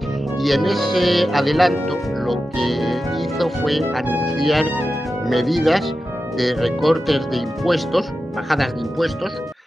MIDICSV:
0, 0, Header, 1, 6, 480
1, 0, Start_track
1, 0, Tempo, 503356
1, 496, Time_signature, 2, 2, 24, 8
1, 9082, End_track
2, 0, Start_track
2, 0, Title_t, "Trumpet section"
2, 0, Program_c, 0, 61
2, 33, Note_on_c, 0, 75, 92
2, 137, Note_off_c, 0, 75, 0
2, 268, Note_on_c, 0, 73, 96
2, 486, Note_off_c, 0, 73, 0
2, 495, Note_on_c, 0, 71, 110
2, 734, Note_on_c, 0, 73, 116
2, 736, Note_off_c, 0, 71, 0
2, 1181, Note_off_c, 0, 73, 0
2, 1215, Note_on_c, 0, 71, 100
2, 1443, Note_on_c, 0, 70, 115
2, 1455, Note_off_c, 0, 71, 0
2, 2169, Note_off_c, 0, 70, 0
2, 2414, Note_on_c, 0, 82, 124
2, 2522, Note_off_c, 0, 82, 0
2, 2661, Note_on_c, 0, 80, 97
2, 2768, Note_off_c, 0, 80, 0
2, 2903, Note_on_c, 0, 78, 101
2, 3010, Note_off_c, 0, 78, 0
2, 3148, Note_on_c, 0, 76, 106
2, 3253, Note_off_c, 0, 76, 0
2, 3370, Note_on_c, 0, 78, 112
2, 3479, Note_off_c, 0, 78, 0
2, 3626, Note_on_c, 0, 76, 113
2, 3732, Note_off_c, 0, 76, 0
2, 3865, Note_on_c, 0, 80, 114
2, 4308, Note_off_c, 0, 80, 0
2, 4349, Note_on_c, 0, 82, 127
2, 4583, Note_off_c, 0, 82, 0
2, 4584, Note_on_c, 0, 80, 113
2, 4817, Note_on_c, 0, 78, 97
2, 4820, Note_off_c, 0, 80, 0
2, 5056, Note_on_c, 0, 76, 104
2, 5057, Note_off_c, 0, 78, 0
2, 5164, Note_off_c, 0, 76, 0
2, 5302, Note_on_c, 0, 79, 110
2, 5409, Note_off_c, 0, 79, 0
2, 5533, Note_on_c, 0, 76, 96
2, 5642, Note_off_c, 0, 76, 0
2, 5771, Note_on_c, 0, 75, 84
2, 6220, Note_off_c, 0, 75, 0
2, 6246, Note_on_c, 0, 73, 98
2, 6483, Note_on_c, 0, 71, 92
2, 6492, Note_off_c, 0, 73, 0
2, 6713, Note_off_c, 0, 71, 0
2, 6727, Note_on_c, 0, 73, 88
2, 6955, Note_off_c, 0, 73, 0
2, 6971, Note_on_c, 0, 76, 87
2, 7092, Note_on_c, 0, 75, 78
2, 7094, Note_off_c, 0, 76, 0
2, 7207, Note_off_c, 0, 75, 0
2, 7226, Note_on_c, 0, 73, 87
2, 7332, Note_off_c, 0, 73, 0
2, 7453, Note_on_c, 0, 71, 74
2, 7562, Note_off_c, 0, 71, 0
2, 7687, Note_on_c, 0, 70, 69
2, 7798, Note_off_c, 0, 70, 0
2, 7930, Note_on_c, 0, 68, 73
2, 8157, Note_off_c, 0, 68, 0
2, 8166, Note_on_c, 0, 75, 87
2, 9082, Note_off_c, 0, 75, 0
2, 9082, End_track
3, 0, Start_track
3, 0, Title_t, "French horn section"
3, 0, Program_c, 1, 60
3, 251, Note_on_c, 1, 66, 68
3, 252, Note_on_c, 1, 61, 70
3, 253, Note_on_c, 1, 58, 73
3, 339, Note_off_c, 1, 66, 0
3, 340, Note_off_c, 1, 58, 0
3, 340, Note_off_c, 1, 61, 0
3, 730, Note_on_c, 1, 65, 77
3, 731, Note_on_c, 1, 59, 75
3, 732, Note_on_c, 1, 56, 81
3, 818, Note_off_c, 1, 65, 0
3, 819, Note_off_c, 1, 56, 0
3, 819, Note_off_c, 1, 59, 0
3, 1212, Note_on_c, 1, 59, 75
3, 1216, Note_on_c, 1, 56, 79
3, 1218, Note_on_c, 1, 65, 82
3, 1299, Note_off_c, 1, 59, 0
3, 1302, Note_off_c, 1, 56, 0
3, 1304, Note_off_c, 1, 65, 0
3, 1691, Note_on_c, 1, 66, 84
3, 1692, Note_on_c, 1, 61, 76
3, 1694, Note_on_c, 1, 58, 78
3, 1779, Note_off_c, 1, 61, 0
3, 1779, Note_off_c, 1, 66, 0
3, 1781, Note_off_c, 1, 58, 0
3, 2172, Note_on_c, 1, 66, 86
3, 2175, Note_on_c, 1, 61, 81
3, 2177, Note_on_c, 1, 58, 76
3, 2259, Note_off_c, 1, 66, 0
3, 2262, Note_off_c, 1, 61, 0
3, 2263, Note_off_c, 1, 58, 0
3, 2647, Note_on_c, 1, 61, 73
3, 2649, Note_on_c, 1, 64, 78
3, 2651, Note_on_c, 1, 68, 80
3, 2735, Note_off_c, 1, 61, 0
3, 2737, Note_off_c, 1, 64, 0
3, 2738, Note_off_c, 1, 68, 0
3, 3132, Note_on_c, 1, 61, 76
3, 3133, Note_on_c, 1, 64, 75
3, 3134, Note_on_c, 1, 68, 76
3, 3219, Note_off_c, 1, 61, 0
3, 3220, Note_off_c, 1, 64, 0
3, 3220, Note_off_c, 1, 68, 0
3, 3607, Note_on_c, 1, 61, 85
3, 3607, Note_on_c, 1, 68, 81
3, 3609, Note_on_c, 1, 64, 72
3, 3695, Note_off_c, 1, 61, 0
3, 3696, Note_off_c, 1, 68, 0
3, 3697, Note_off_c, 1, 64, 0
3, 4086, Note_on_c, 1, 61, 81
3, 4088, Note_on_c, 1, 68, 78
3, 4089, Note_on_c, 1, 64, 70
3, 4175, Note_off_c, 1, 61, 0
3, 4176, Note_off_c, 1, 68, 0
3, 4177, Note_off_c, 1, 64, 0
3, 4566, Note_on_c, 1, 59, 73
3, 4566, Note_on_c, 1, 68, 73
3, 4568, Note_on_c, 1, 64, 78
3, 4654, Note_off_c, 1, 59, 0
3, 4655, Note_off_c, 1, 68, 0
3, 4656, Note_off_c, 1, 64, 0
3, 5048, Note_on_c, 1, 68, 76
3, 5049, Note_on_c, 1, 64, 72
3, 5051, Note_on_c, 1, 59, 70
3, 5136, Note_off_c, 1, 68, 0
3, 5138, Note_off_c, 1, 64, 0
3, 5139, Note_off_c, 1, 59, 0
3, 5531, Note_on_c, 1, 63, 68
3, 5531, Note_on_c, 1, 67, 72
3, 5532, Note_on_c, 1, 58, 72
3, 5618, Note_off_c, 1, 67, 0
3, 5619, Note_off_c, 1, 63, 0
3, 5620, Note_off_c, 1, 58, 0
3, 6007, Note_on_c, 1, 58, 67
3, 6007, Note_on_c, 1, 63, 67
3, 6007, Note_on_c, 1, 67, 63
3, 6096, Note_off_c, 1, 58, 0
3, 6096, Note_off_c, 1, 63, 0
3, 6096, Note_off_c, 1, 67, 0
3, 6486, Note_on_c, 1, 56, 63
3, 6488, Note_on_c, 1, 68, 68
3, 6575, Note_off_c, 1, 56, 0
3, 6577, Note_off_c, 1, 68, 0
3, 6970, Note_on_c, 1, 68, 63
3, 6971, Note_on_c, 1, 56, 59
3, 6973, Note_off_c, 1, 68, 0
3, 6973, Note_on_c, 1, 68, 57
3, 7059, Note_off_c, 1, 56, 0
3, 7060, Note_off_c, 1, 68, 0
3, 7451, Note_on_c, 1, 68, 56
3, 7454, Note_on_c, 1, 56, 58
3, 7458, Note_off_c, 1, 68, 0
3, 7458, Note_on_c, 1, 68, 57
3, 7541, Note_off_c, 1, 56, 0
3, 7544, Note_off_c, 1, 68, 0
3, 7926, Note_on_c, 1, 68, 50
3, 7927, Note_on_c, 1, 56, 54
3, 8016, Note_off_c, 1, 56, 0
3, 8016, Note_off_c, 1, 68, 0
3, 8411, Note_on_c, 1, 56, 52
3, 8411, Note_on_c, 1, 68, 53
3, 8412, Note_on_c, 1, 71, 55
3, 8499, Note_off_c, 1, 56, 0
3, 8500, Note_off_c, 1, 68, 0
3, 8500, Note_off_c, 1, 71, 0
3, 8893, Note_on_c, 1, 68, 50
3, 8894, Note_on_c, 1, 71, 52
3, 8896, Note_on_c, 1, 56, 50
3, 8981, Note_off_c, 1, 68, 0
3, 8982, Note_off_c, 1, 71, 0
3, 8983, Note_off_c, 1, 56, 0
3, 9082, End_track
4, 0, Start_track
4, 0, Title_t, "Trombone section"
4, 0, Program_c, 2, 61
4, 0, Note_on_c, 2, 49, 85
4, 0, Note_on_c, 2, 58, 84
4, 336, Note_off_c, 2, 49, 0
4, 336, Note_off_c, 2, 58, 0
4, 498, Note_on_c, 2, 53, 89
4, 500, Note_on_c, 2, 59, 93
4, 1419, Note_off_c, 2, 53, 0
4, 1419, Note_off_c, 2, 59, 0
4, 1465, Note_on_c, 2, 54, 92
4, 1465, Note_on_c, 2, 61, 93
4, 2406, Note_off_c, 2, 61, 0
4, 2414, Note_on_c, 2, 52, 104
4, 2418, Note_on_c, 2, 61, 100
4, 2420, Note_off_c, 2, 54, 0
4, 4297, Note_off_c, 2, 52, 0
4, 4299, Note_off_c, 2, 61, 0
4, 4332, Note_on_c, 2, 52, 88
4, 4333, Note_on_c, 2, 59, 97
4, 5257, Note_off_c, 2, 52, 0
4, 5257, Note_off_c, 2, 59, 0
4, 5293, Note_on_c, 2, 55, 81
4, 5298, Note_on_c, 2, 58, 84
4, 6087, Note_off_c, 2, 55, 0
4, 6087, Note_off_c, 2, 58, 0
4, 6249, Note_on_c, 2, 56, 90
4, 6251, Note_on_c, 2, 61, 86
4, 8136, Note_off_c, 2, 56, 0
4, 8176, Note_off_c, 2, 61, 0
4, 8178, Note_on_c, 2, 59, 65
4, 8179, Note_on_c, 2, 56, 59
4, 8581, Note_off_c, 2, 56, 0
4, 8611, Note_off_c, 2, 59, 0
4, 8660, Note_on_c, 2, 61, 74
4, 8768, Note_off_c, 2, 61, 0
4, 8897, Note_on_c, 2, 59, 51
4, 9006, Note_off_c, 2, 59, 0
4, 9082, End_track
5, 0, Start_track
5, 0, Title_t, "Tuba"
5, 0, Program_c, 3, 58
5, 24, Note_on_c, 3, 37, 95
5, 420, Note_off_c, 3, 37, 0
5, 497, Note_on_c, 3, 44, 107
5, 896, Note_off_c, 3, 44, 0
5, 977, Note_on_c, 3, 44, 90
5, 1376, Note_off_c, 3, 44, 0
5, 1449, Note_on_c, 3, 42, 107
5, 1852, Note_off_c, 3, 42, 0
5, 1933, Note_on_c, 3, 37, 96
5, 2334, Note_off_c, 3, 37, 0
5, 2417, Note_on_c, 3, 40, 105
5, 2786, Note_off_c, 3, 40, 0
5, 2906, Note_on_c, 3, 40, 93
5, 3301, Note_off_c, 3, 40, 0
5, 3393, Note_on_c, 3, 40, 104
5, 3784, Note_off_c, 3, 40, 0
5, 3868, Note_on_c, 3, 40, 97
5, 4262, Note_off_c, 3, 40, 0
5, 4336, Note_on_c, 3, 37, 96
5, 4736, Note_off_c, 3, 37, 0
5, 4819, Note_on_c, 3, 32, 96
5, 5218, Note_off_c, 3, 32, 0
5, 5302, Note_on_c, 3, 39, 95
5, 5700, Note_off_c, 3, 39, 0
5, 5784, Note_on_c, 3, 34, 81
5, 6181, Note_off_c, 3, 34, 0
5, 6256, Note_on_c, 3, 40, 92
5, 6657, Note_off_c, 3, 40, 0
5, 6738, Note_on_c, 3, 40, 80
5, 7138, Note_off_c, 3, 40, 0
5, 7224, Note_on_c, 3, 40, 81
5, 7621, Note_off_c, 3, 40, 0
5, 7709, Note_on_c, 3, 40, 73
5, 8104, Note_off_c, 3, 40, 0
5, 8184, Note_on_c, 3, 39, 74
5, 8582, Note_off_c, 3, 39, 0
5, 8661, Note_on_c, 3, 39, 61
5, 9060, Note_off_c, 3, 39, 0
5, 9082, End_track
6, 0, Start_track
6, 0, Title_t, "Drums"
6, 12, Note_on_c, 9, 35, 86
6, 108, Note_off_c, 9, 35, 0
6, 251, Note_on_c, 9, 38, 55
6, 347, Note_off_c, 9, 38, 0
6, 490, Note_on_c, 9, 35, 84
6, 490, Note_on_c, 9, 38, 70
6, 586, Note_off_c, 9, 35, 0
6, 586, Note_off_c, 9, 38, 0
6, 734, Note_on_c, 9, 38, 66
6, 830, Note_off_c, 9, 38, 0
6, 853, Note_on_c, 9, 38, 59
6, 948, Note_off_c, 9, 38, 0
6, 970, Note_on_c, 9, 35, 80
6, 970, Note_on_c, 9, 38, 80
6, 1066, Note_off_c, 9, 35, 0
6, 1066, Note_off_c, 9, 38, 0
6, 1217, Note_on_c, 9, 38, 55
6, 1312, Note_off_c, 9, 38, 0
6, 1338, Note_on_c, 9, 38, 59
6, 1433, Note_off_c, 9, 38, 0
6, 1454, Note_on_c, 9, 35, 95
6, 1454, Note_on_c, 9, 38, 64
6, 1549, Note_off_c, 9, 35, 0
6, 1549, Note_off_c, 9, 38, 0
6, 1938, Note_on_c, 9, 35, 84
6, 1938, Note_on_c, 9, 38, 85
6, 2034, Note_off_c, 9, 35, 0
6, 2034, Note_off_c, 9, 38, 0
6, 2419, Note_on_c, 9, 35, 89
6, 2419, Note_on_c, 9, 38, 81
6, 2419, Note_on_c, 9, 49, 57
6, 2514, Note_off_c, 9, 35, 0
6, 2514, Note_off_c, 9, 38, 0
6, 2514, Note_off_c, 9, 49, 0
6, 2655, Note_on_c, 9, 38, 65
6, 2751, Note_off_c, 9, 38, 0
6, 2778, Note_on_c, 9, 38, 59
6, 2874, Note_off_c, 9, 38, 0
6, 2893, Note_on_c, 9, 35, 79
6, 2893, Note_on_c, 9, 38, 81
6, 2988, Note_off_c, 9, 35, 0
6, 2988, Note_off_c, 9, 38, 0
6, 3138, Note_on_c, 9, 38, 53
6, 3233, Note_off_c, 9, 38, 0
6, 3255, Note_on_c, 9, 38, 62
6, 3351, Note_off_c, 9, 38, 0
6, 3379, Note_on_c, 9, 35, 90
6, 3379, Note_on_c, 9, 38, 77
6, 3474, Note_off_c, 9, 35, 0
6, 3474, Note_off_c, 9, 38, 0
6, 3617, Note_on_c, 9, 38, 64
6, 3712, Note_off_c, 9, 38, 0
6, 3852, Note_on_c, 9, 35, 79
6, 3947, Note_off_c, 9, 35, 0
6, 4094, Note_on_c, 9, 38, 52
6, 4190, Note_off_c, 9, 38, 0
6, 4330, Note_on_c, 9, 35, 86
6, 4330, Note_on_c, 9, 38, 74
6, 4425, Note_off_c, 9, 35, 0
6, 4425, Note_off_c, 9, 38, 0
6, 4574, Note_on_c, 9, 38, 68
6, 4670, Note_off_c, 9, 38, 0
6, 4696, Note_on_c, 9, 38, 59
6, 4791, Note_off_c, 9, 38, 0
6, 4813, Note_on_c, 9, 35, 75
6, 4813, Note_on_c, 9, 38, 79
6, 4908, Note_off_c, 9, 35, 0
6, 4908, Note_off_c, 9, 38, 0
6, 5059, Note_on_c, 9, 38, 53
6, 5155, Note_off_c, 9, 38, 0
6, 5176, Note_on_c, 9, 38, 58
6, 5271, Note_off_c, 9, 38, 0
6, 5296, Note_on_c, 9, 35, 81
6, 5296, Note_on_c, 9, 38, 76
6, 5392, Note_off_c, 9, 35, 0
6, 5392, Note_off_c, 9, 38, 0
6, 5537, Note_on_c, 9, 38, 60
6, 5633, Note_off_c, 9, 38, 0
6, 5777, Note_on_c, 9, 35, 71
6, 5873, Note_off_c, 9, 35, 0
6, 6020, Note_on_c, 9, 38, 48
6, 6115, Note_off_c, 9, 38, 0
6, 6258, Note_on_c, 9, 35, 84
6, 6258, Note_on_c, 9, 38, 81
6, 6258, Note_on_c, 9, 49, 30
6, 6354, Note_off_c, 9, 35, 0
6, 6354, Note_off_c, 9, 38, 0
6, 6354, Note_off_c, 9, 49, 0
6, 6498, Note_on_c, 9, 38, 62
6, 6594, Note_off_c, 9, 38, 0
6, 6621, Note_on_c, 9, 38, 55
6, 6716, Note_off_c, 9, 38, 0
6, 6744, Note_on_c, 9, 35, 75
6, 6744, Note_on_c, 9, 38, 75
6, 6840, Note_off_c, 9, 35, 0
6, 6840, Note_off_c, 9, 38, 0
6, 6983, Note_on_c, 9, 38, 45
6, 7078, Note_off_c, 9, 38, 0
6, 7103, Note_on_c, 9, 38, 55
6, 7198, Note_off_c, 9, 38, 0
6, 7223, Note_on_c, 9, 35, 79
6, 7223, Note_on_c, 9, 38, 80
6, 7318, Note_off_c, 9, 35, 0
6, 7318, Note_off_c, 9, 38, 0
6, 7462, Note_on_c, 9, 38, 60
6, 7557, Note_off_c, 9, 38, 0
6, 7701, Note_on_c, 9, 35, 72
6, 7796, Note_off_c, 9, 35, 0
6, 7942, Note_on_c, 9, 38, 53
6, 8037, Note_off_c, 9, 38, 0
6, 8180, Note_on_c, 9, 35, 86
6, 8180, Note_on_c, 9, 38, 77
6, 8275, Note_off_c, 9, 35, 0
6, 8275, Note_off_c, 9, 38, 0
6, 8421, Note_on_c, 9, 38, 53
6, 8517, Note_off_c, 9, 38, 0
6, 8541, Note_on_c, 9, 38, 53
6, 8636, Note_off_c, 9, 38, 0
6, 8660, Note_on_c, 9, 35, 77
6, 8660, Note_on_c, 9, 38, 74
6, 8756, Note_off_c, 9, 35, 0
6, 8756, Note_off_c, 9, 38, 0
6, 8902, Note_on_c, 9, 38, 47
6, 8997, Note_off_c, 9, 38, 0
6, 9024, Note_on_c, 9, 38, 53
6, 9082, Note_off_c, 9, 38, 0
6, 9082, End_track
0, 0, End_of_file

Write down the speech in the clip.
Y en ese adelanto lo que hizo fue anunciar medidas de recortes de impuestos, bajadas de impuestos,